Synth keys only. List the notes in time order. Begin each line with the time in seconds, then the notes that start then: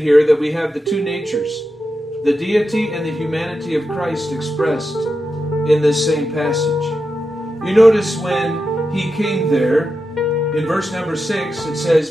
0.86 G4
1.22 A4
1.33 A#4
1.80 A4
2.73 A#4
3.08 A#4
3.19 A4
3.89 G4
4.12 A4
4.59 G4
4.94 A4
5.05 A#4
5.52 A4
6.45 A#4
6.80 A#4
6.91 A4
7.61 G4
8.31 G4
8.66 A4
8.77 A#4
9.24 A4
10.17 A#4
10.52 A#4
10.63 A4
11.33 G4
11.56 A4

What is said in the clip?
here that we have the two natures the deity and the humanity of Christ expressed in this same passage. You notice when he came there, in verse number 6, it says,